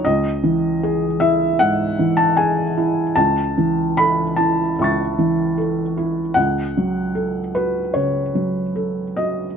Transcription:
<<
  \new Staff \with { instrumentName = "Felt piano" } { \time 4/4 \key cis \minor \tempo 4 = 76 << { r1 | r2 <e'' cis''' a'''>2 | r1 | } \\ { dis''4. e''8 fis''8. a''16 gis''4 | a''4 b''8 a''4. r4 | fis''4. b'8 cis''4. dis''8 | } >> }
  \new Staff \with { instrumentName = "Felt piano" } { \time 4/4 \key cis \minor cis,8 e8 gis'8 e'8 gis,8 e8 gis'8 e'8 | cis,8 e8 a'8 e'8 cis,8 e8 a'8 e'8 | cis,8 fis8 a'8 fis'8 cis8 fis8 a'8 fis'8 | }
>>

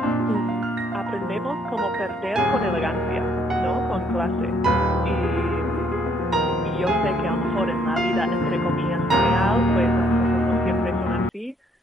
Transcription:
<<
  \new Staff \with { instrumentName = "Grand piano" } { \time 4/4 \key ees \minor \tempo 4 = 107 d'2. <bes' bes''>4 | <aes' aes''>2 <ges' ges''>2 | <ces'' ces'''>2. <bes' bes''>4 | <aes' aes''>2 <f' f''>2 |
<bes' bes''>2. r4 | }
  \new Staff \with { instrumentName = "Grand piano" } { \time 4/4 \key ees \minor bes,16 f'16 bes''16 f''16 f'''16 bes'''16 f''16 bes''16 f16 f'16 bes''16 f''16 f'''16 bes'''16 f''16 bes''16 | <ees,, ees,>16 bes,16 ges16 ees'16 bes'16 ges'16 bes'16 ees'8 bes'16 ees'16 ges16 bes,16 ges16 bes,16 ges16 | <ees,, ees,>16 ees16 f16 ces'16 aes'16 f'16 aes'16 ces'16 f'16 aes'16 ces'16 f16 ees16 f16 ees16 f16 | d,16 d16 f16 bes16 f'16 bes16 f'16 bes8 bes16 f16 d16 f16 d16 f16 d16 |
<ees,, ees,>16 bes,16 ges16 bes16 ees'16 ges'16 ees'16 bes16 ges'16 ees'16 bes16 ges16 bes,16 ges16 bes,16 ges16 | }
>>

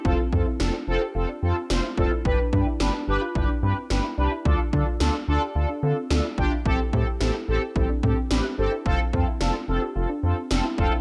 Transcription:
<<
  \new Staff \with { instrumentName = "Analog polysynth" } { \time 4/4 \key f \lydian \tempo 4 = 109 <c' f' a'>16 r16 <c' f' a'>16 r16 <c' f' a'>16 r16 <c' f' a'>16 r16 <c' f' a'>16 r16 <c' f' a'>16 r16 <c' f' c''>16 r16 <c' f' a'>16 r16 | <d' g' b'>16 r16 <d' g' b'>16 r16 <d' g' b'>16 r16 <d' g' b'>16 r16 <d' g' b'>16 r16 <d' g' b'>16 r16 <d' g' b'>16 r16 <d' g' b'>16 r16 | <d' f' a'>16 r16 <d' f' a'>16 r16 <d' f' a'>16 r16 <d' f' a'>16 r16 <d' f' a'>16 r16 <d' f' a'>16 r16 <d' f' a'>16 r16 <d' f' g'>16 r16 | <c' g' a'>16 r16 <c' g' a'>16 r16 <c' g' a'>16 r16 <c' g' a'>16 r16 <c' g' a'>16 r16 <c' g' a'>16 r16 <c' g' b'>16 r16 <c' g' a'>16 r16 |
<c' f' a'>16 r16 <c' f' a'>16 r16 <c' f' a'>16 r16 <c' f' a'>16 r16 <c' f' a'>16 r16 <c' f' a'>16 r16 <c' f' a'>16 r16 <c' f' a'>16 r16 | }
  \new Staff \with { instrumentName = "Synth pluck" } { \time 4/4 \key f \lydian c'8 c'16 e'16 d'16 d'8 g'16 f'16 d'16 c'8 d'16 e'16 d'16 e'16 | d'8 d'16 e'16 d'16 d'8 f'16 e'16 d'16 c'8 d'16 e'16 d'16 e'16 | d'8 d'16 f'16 d'16 d'8 g'16 f'16 d'16 c'8 d'16 e'16 d'16 e'16 | e'8 e'16 g'16 e'16 e'8 g'16 e'16 d'16 c'8 d'16 e'16 d'16 e'16 |
c'8 c'16 e'16 d'16 d'8 g'16 f'16 d'16 c'8 d'16 e'16 d'16 e'16 | }
  \new Staff \with { instrumentName = "Analog synth bass" } { \clef bass \time 4/4 \key f \lydian f,,16 r16 f,16 r16 f,,16 r16 f,,16 r16 f,,16 r16 f,16 r16 f,,16 r16 f,,16 r16 | g,,16 r16 g,16 r16 g,,16 r16 g,,16 r16 g,,16 r16 g,16 r16 g,,16 r16 c,16 r16 | d,16 r16 d16 r16 d,16 r16 d,16 r16 d,16 r16 d16 r16 d,16 r16 g,,16 r16 | a,,16 r16 a,16 r16 a,,16 r16 a,,16 r16 a,,16 r16 a,16 r16 a,,16 r16 g,,16 r16 |
f,,16 r16 f,16 r16 f,,16 r16 f,,16 r16 f,,16 r16 f,16 r16 f,,16 r16 f,,16 r16 | }
  \new DrumStaff \with { instrumentName = "Drums" } \drummode { \time 4/4 bd8 bd8 sn4 r4 sn8 bd8 | bd8 bd8 sn4 bd4 sn4 | bd8 bd8 sn4 r4 sn8 bd8 | bd8 bd8 sn4 bd8 bd8 sn4 |
bd8 bd8 sn4 r4 sn8 bd8 | }
>>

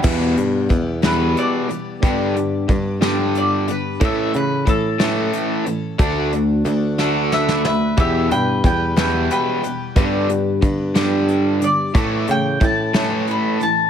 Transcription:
<<
  \new Staff \with { instrumentName = "Mandolin" } { \time 6/8 \key e \dorian \tempo 4. = 60 r4. b'8 d''4~ | d''2 d''8 b'8 | e''8 b'8 a'4 r4 | r2 <b' e''>8 <b' e''>8 |
<g' e''>8 <b' g''>8 <b' g''>8 <b' g''>8 <b' g''>4~ | <b' g''>2 r8 d''8~ | d''8 g''8 a''4 b''8 a''8 | }
  \new Staff \with { instrumentName = "Reed electric piano" } { \time 6/8 \key e \dorian <b e' g'>4 r8 <b e' g'>4 r8 | <b d' g'>4 r8 <b d' g'>4 r8 | <cis' e' a'>4 r8 <cis' e' a'>4 r8 | <d' fis' a'>4 r8 <d' fis' a'>4 r8 |
<e' g' b'>4 r8 <e' g' b'>4 r8 | <d' g' b'>4 r8 <d' g' b'>4 r8 | <e' a' cis'''>4 r8 <e' a' cis''>4 r8 | }
  \new Staff \with { instrumentName = "Twelve-string acoustic guitar" } { \time 6/8 \key e \dorian <e, b, e g b g'>4 <e g b g'>8 <e, b, e g b g'>4 <e g b g'>8 | <g, d g b d' g'>4 <g b d' g'>8 <g, d g b d' g'>4 <g b d' g'>8 | <a, e a cis' a'>4 <e a cis' a'>8 <a, e a cis' a'>4 <a cis' a'>8 | <d a d' fis'>4 <d a d' fis'>8 <d a d' fis'>4 <a d' fis'>8 |
<e, b, e g b g'>4 <e g b g'>8 <e, b, e g b g'>4 <e g b g'>8 | <g, d g b d' g'>4 <g b d' g'>8 <g, d g b d' g'>4 <g b d' g'>8 | <a, e a e'>4 <e a cis' e'>8 <a, e a cis' e'>4 <a cis' e'>8 | }
  \new Staff \with { instrumentName = "Overdriven electric guitar" } { \clef bass \time 6/8 \key e \dorian <e, b, e>8 <e, b,>8 <e, b,>8 <e, b, e>4 <e, b,>8 | <g, d g>8 <g, d>8 <g, d>8 <g, d g>4 <g, d>8 | <a, e a>8 <a, e>8 <a, e>8 <a, e a>4 <a, e>8 | <d a d'>8 <d a>8 <d a>8 <d a d'>4 <d a>8 |
<e, b, e>8 <e, b,>8 <e, b,>8 <e, b, e>4 <e, b,>8 | <g, d g>8 <g, d>8 <g, d>8 <g, d g>4 <g, d>8 | <a, e a>8 <a, e>8 <a, e>8 <a, e a>4 <a, e>8 | }
  \new Staff \with { instrumentName = "Picked electric bass" } { \clef bass \time 6/8 \key e \dorian e,8 g,8 e,8 e,8 r4 | g,4 g,2 | a,8 cis8 a,8 a,8 r4 | d,4 d,2 |
e,8 g,8 e,8 e,8 r4 | g,4 g,2 | a,8 cis8 a,8 a,8 r4 | }
  \new DrumStaff \with { instrumentName = "Drums" } \drummode { \time 6/8 <cymc bd>8 hh8 <hh bd>8 <hh sn>8 hh8 hh8 | <hh bd>8 hh8 <hh bd>8 <hh sn>8 hh8 hh8 | <hh bd>8 hh8 <hh bd>8 <hh sn>8 hh8 hh8 | <hh bd>8 hh8 hh8 sn8 sn16 sn16 sn8 |
<hh bd>8 hh8 <hh bd>8 <hh sn>8 hh8 hh8 | <hh bd>8 hh8 <hh bd>8 <hh sn>8 hh8 hh8 | <hh bd>8 hh8 <hh bd>8 <hh sn>8 hh8 hh8 | }
>>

